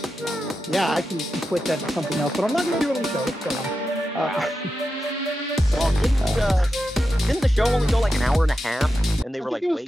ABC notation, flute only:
X:1
M:4/4
L:1/16
Q:"Swing 16ths" 1/4=130
K:Gm
V:1 name="Flute"
z B3 z12 | z d d z6 d d z4 z | z d d z2 d d z2 d z d z d z d | z d d z6 z c z B B z2 |
z B3 z12 |]